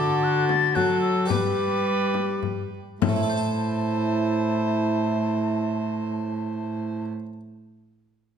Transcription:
Already playing: harpsichord D3 F#4 A4 D5, cello D3, trombone F#4, violin A4, flute D6
0.23 flute F#6
0.48 flute A6, frame drum
0.75 harpsichord F#3, cello F#3, trombone F#4, violin A4, flute F#6, frame drum
1.01 flute E6
1.25 harpsichord G3 G4 B4 D5, violin B4, flute D6
1.30 cello G3, trombone G4, frame drum
2.14 frame drum
2.43 frame drum
3.01 harpsichord A2, cello A2, trombone E4, violin C5, flute A5, frame drum
3.09 harpsichord A3
3.16 harpsichord E4
3.23 harpsichord A4
3.30 harpsichord C5
3.37 harpsichord A5

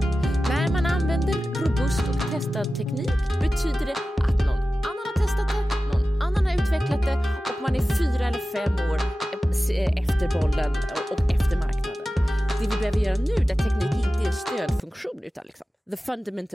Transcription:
Already playing: 808-style bass C#2, tine electric piano C#3 F3, guzheng G#4 A#4
0.01 tine electric piano G#3, guzheng F4, closed hi-hat
0.12 closed hi-hat
0.23 808-style bass C#2, tine electric piano C#4, guzheng G4, kick, closed hi-hat
0.34 closed hi-hat
0.45 tine electric piano C#3, guzheng G#4, clap, closed hi-hat
0.56 808-style bass C#3, closed hi-hat
0.67 808-style bass C#2, tine electric piano F3, kick, closed hi-hat
0.78 closed hi-hat
0.89 808-style bass C#2, tine electric piano F3, guzheng G4, closed hi-hat
1.00 closed hi-hat
1.11 tine electric piano C#4
1.22 closed hi-hat
1.32 tine electric piano A#2, guzheng G#4, closed hi-hat
1.44 closed hi-hat
1.55 tine electric piano C#3, guzheng A#4, closed hi-hat
1.66 808-style bass A#1, kick, closed hi-hat
1.76 tine electric piano F3, guzheng G4, closed hi-hat
1.88 closed hi-hat
1.98 808-style bass A#1, tine electric piano C#4, guzheng G#4, kick, clap, closed hi-hat, open hi-hat
2.06 closed hi-hat
2.13 closed hi-hat
2.20 tine electric piano A#2, guzheng G#4, clap, closed hi-hat
2.31 closed hi-hat
2.42 tine electric piano C#3, closed hi-hat
2.53 closed hi-hat
2.64 tine electric piano C#3, closed hi-hat
2.75 closed hi-hat
2.86 tine electric piano C#4
2.97 closed hi-hat
3.04 808-style bass F1, guzheng G4, kick, closed hi-hat
3.12 closed hi-hat
3.19 closed hi-hat
3.26 808-style bass F2, guzheng G#4, closed hi-hat
3.34 closed hi-hat
3.41 808-style bass F1, kick
3.52 guzheng F4
3.63 808-style bass G#1
3.74 808-style bass F1, guzheng G4
3.96 guzheng G#4, clap
4.18 808-style bass F1, kick
4.28 808-style bass F1, kick
4.39 808-style bass F1, guzheng G4, kick
4.83 guzheng G#4
5.05 guzheng A#4
5.16 808-style bass G#1, kick
5.27 guzheng G4
5.49 guzheng G#4, clap
5.71 guzheng G#4, clap
5.93 808-style bass G#1, kick
6.36 808-style bass G#1, kick
6.58 808-style bass C#2, guzheng G4, kick
6.80 808-style bass C#3, guzheng G#4
6.91 808-style bass C#2, kick
7.02 guzheng F4
7.24 guzheng G4
7.46 guzheng G#4, clap
7.68 808-style bass C#2, kick
7.79 808-style bass C#2, kick
7.90 808-style bass C#2, guzheng G4, kick
8.33 guzheng G#4
8.56 guzheng A#4
8.66 808-style bass A#1, kick
8.77 guzheng G4
8.99 guzheng G#4, clap
9.21 guzheng G#4, clap
9.43 808-style bass A#1, kick
9.87 808-style bass A#1, kick
10.09 808-style bass F1, guzheng G4, kick, closed hi-hat
10.20 closed hi-hat
10.30 808-style bass F2, guzheng G#4, closed hi-hat
10.41 808-style bass F1, kick, closed hi-hat
10.52 guzheng F4, closed hi-hat
10.63 808-style bass G#1, closed hi-hat
10.74 808-style bass F1, guzheng G4, closed hi-hat
10.82 closed hi-hat
10.89 closed hi-hat
10.96 guzheng G#4, clap, closed hi-hat
11.07 closed hi-hat
11.18 808-style bass F1, kick, closed hi-hat
11.29 808-style bass F1, kick, closed hi-hat
11.40 808-style bass F1, guzheng G4, kick, closed hi-hat
11.51 closed hi-hat
11.62 closed hi-hat
11.73 closed hi-hat
11.84 guzheng G#4, closed hi-hat
11.95 closed hi-hat
12.06 guzheng A#4, closed hi-hat
12.17 808-style bass G#1, kick, closed hi-hat
12.28 guzheng G4, closed hi-hat
12.39 closed hi-hat
12.50 guzheng G#4, clap, closed hi-hat, open hi-hat
12.57 closed hi-hat
12.64 closed hi-hat
12.71 guzheng G#4, clap, closed hi-hat
12.82 closed hi-hat
12.93 808-style bass G#1, kick, closed hi-hat
13.04 closed hi-hat
13.15 closed hi-hat
13.26 closed hi-hat
13.37 808-style bass G#1, kick, closed hi-hat
13.48 closed hi-hat
13.59 808-style bass C#2, guzheng G4, kick, closed hi-hat
13.70 closed hi-hat
13.81 808-style bass C#3, guzheng G#4, closed hi-hat
13.92 808-style bass C#2, kick, closed hi-hat
14.03 guzheng F4, closed hi-hat
14.14 closed hi-hat
14.25 guzheng G4, closed hi-hat
14.32 closed hi-hat
14.39 closed hi-hat
14.47 guzheng G#4, clap, closed hi-hat
14.58 closed hi-hat
14.69 808-style bass C#2, kick, closed hi-hat

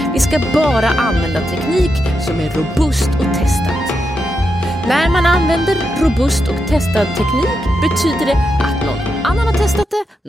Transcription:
Already playing: nylon-string guitar F3 A#3 C#4 F4
0.08 davul high
0.17 fingered electric bass F1, davul low
0.22 violin F5
0.42 nylon-string guitar F3 G#3 C4 F4, davul high
0.54 davul high
0.64 fingered electric bass C2, davul high
0.71 violin G5
0.77 davul high
0.90 nylon-string guitar F3 G#3 C4 F4, davul high
1.01 davul high
1.12 fingered electric bass F1, davul low
1.17 violin F5
1.23 davul high
1.36 nylon-string guitar F3 G#3 C4 F4, davul high
1.48 davul high
1.57 nylon-string guitar F3 G#3 C4 F4, davul high
1.62 violin E5
1.69 davul high
1.78 fingered electric bass C#2, davul low
2.04 nylon-string guitar F3 G#3 C#4 F4, davul high
2.08 violin F5
2.16 davul high
2.27 fingered electric bass G#1, davul high
2.42 davul high
2.55 nylon-string guitar F3 G#3 C#4 F4, davul high
2.66 davul high
2.75 fingered electric bass C#2, davul low
2.89 davul high
2.98 nylon-string guitar F3 G#3 C#4 F4, davul high
3.12 davul high
3.21 nylon-string guitar F3 G#3 C#4 F4, davul high
3.31 davul high
3.42 fingered electric bass F2, violin G#5, davul low
3.67 nylon-string guitar F3 G#3 C4 F4, violin A#5, davul high
3.75 violin C6
3.80 violin A#5, davul high
3.89 fingered electric bass C2, violin G#5, davul high
4.05 davul high
4.16 nylon-string guitar F3 G#3 C4 F4, violin G5, davul high
4.28 davul high
4.38 fingered electric bass F2, davul low
4.42 violin G#5
4.50 davul high
4.63 nylon-string guitar F3 G#3 C4 F4, davul high
4.73 davul high
4.83 nylon-string guitar F3 G#3 C4 F4, violin A#5, davul high
4.95 davul high
5.05 fingered electric bass C#2, violin C6, davul low
5.19 davul high
5.32 nylon-string guitar F3 G#3 C#4 F4, violin G#5, davul high
5.44 davul high
5.54 fingered electric bass G#1, violin G5, davul high
5.69 davul high
5.81 nylon-string guitar F3 G#3 C#4 F4, violin G#5, davul high
5.91 davul high
6.02 fingered electric bass C#2, violin F5, davul low
6.28 nylon-string guitar F3 G#3 C#4 F4, davul high
6.39 davul high
6.49 nylon-string guitar F3 G#3 C#4 F4, davul high
6.59 davul high
6.69 fingered electric bass F2, violin E5, davul low
6.96 nylon-string guitar F3 G#3 C4 F4, violin F5, davul high
7.07 davul high
7.17 fingered electric bass C2, violin C6, davul high
7.29 davul high
7.43 nylon-string guitar F3 G#3, violin A#5, davul high
7.47 nylon-string guitar C4 F4
7.56 davul high
7.66 fingered electric bass F2, violin C6, davul low
7.78 davul high
7.90 nylon-string guitar F3 G#3 C4 F4, davul high
8.01 davul high
8.09 nylon-string guitar F3 G#3 C4 F4, violin A#5
8.13 davul high
8.24 davul high
8.31 fingered electric bass C#2, violin G#5, davul low
8.58 nylon-string guitar F3 G#3 C#4 F4, violin G5, davul high
8.70 davul high
8.81 fingered electric bass G#1, violin F5, davul high
8.94 davul high
9.00 violin G5
9.06 nylon-string guitar F3 G#3 C#4 F4, davul high
9.16 violin F5, davul high
9.29 fingered electric bass C#2, violin F5, davul low
9.42 davul high
9.52 nylon-string guitar F3 G#3 C#4 F4, davul high
9.66 davul high
9.74 nylon-string guitar F3 G#3 C#4 F4, davul high

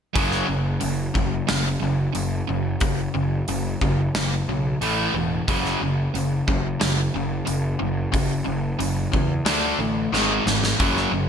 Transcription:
0.15 picked electric bass F#1, overdriven electric guitar F#2 C#3 F#3, kick, open hi-hat
0.31 snare
0.48 picked electric bass F#1, overdriven electric guitar F#2 C#3
0.80 picked electric bass F#1, overdriven electric guitar F#2 C#3, open hi-hat
1.14 picked electric bass F#1, overdriven electric guitar F#2 C#3, kick
1.48 picked electric bass F#1, overdriven electric guitar F#2 C#3, snare, open hi-hat
1.82 picked electric bass F#1, overdriven electric guitar F#2 C#3
2.15 picked electric bass F#1, overdriven electric guitar F#2 C#3, open hi-hat
2.49 picked electric bass F#1, overdriven electric guitar F#2 C#3
2.80 picked electric bass F#1, overdriven electric guitar F#2 C#3, kick, open hi-hat
3.14 picked electric bass F#1, overdriven electric guitar F#2 C#3
3.48 picked electric bass F#1, overdriven electric guitar F#2 C#3, open hi-hat
3.81 picked electric bass F#1, overdriven electric guitar F#2 C#3, kick
4.15 picked electric bass F#1, overdriven electric guitar F#2 C#3, snare, open hi-hat
4.48 picked electric bass B1, overdriven electric guitar F#2 C#3
4.81 picked electric bass A1, overdriven electric guitar A2 E3 A3, open hi-hat
5.14 picked electric bass E1, overdriven electric guitar A2 E3
5.48 picked electric bass F#1, overdriven electric guitar F#2 C#3 F#3, kick, open hi-hat
5.65 snare
5.82 picked electric bass F#1, overdriven electric guitar F#2 C#3
6.14 picked electric bass F#1, overdriven electric guitar F#2 C#3, open hi-hat
6.48 picked electric bass F#1, overdriven electric guitar F#2 C#3, kick
6.80 picked electric bass F#1, overdriven electric guitar F#2 C#3, snare, open hi-hat
7.15 picked electric bass F#1, overdriven electric guitar F#2 C#3
7.46 picked electric bass F#1, overdriven electric guitar F#2 C#3, open hi-hat
7.79 picked electric bass F#1, overdriven electric guitar F#2 C#3
8.12 picked electric bass F#1, overdriven electric guitar F#2 C#3, kick, open hi-hat
8.44 picked electric bass F#1, overdriven electric guitar F#2 C#3
8.79 picked electric bass F#1, overdriven electric guitar F#2 C#3, open hi-hat
9.12 picked electric bass E2, overdriven electric guitar F#2 C#3, kick
9.45 picked electric bass D2, overdriven electric guitar D3 A3 D4, snare, open hi-hat
9.79 picked electric bass A1, overdriven electric guitar D3 A3
10.12 picked electric bass G#1, overdriven electric guitar G#2 D#3 G#3, snare
10.46 picked electric bass G#1, overdriven electric guitar G#2 D#3, snare
10.64 snare
10.79 picked electric bass F#1, overdriven electric guitar F#2 C#3 F#3, kick, open hi-hat
10.97 snare
11.12 picked electric bass F#1, overdriven electric guitar F#2 C#3

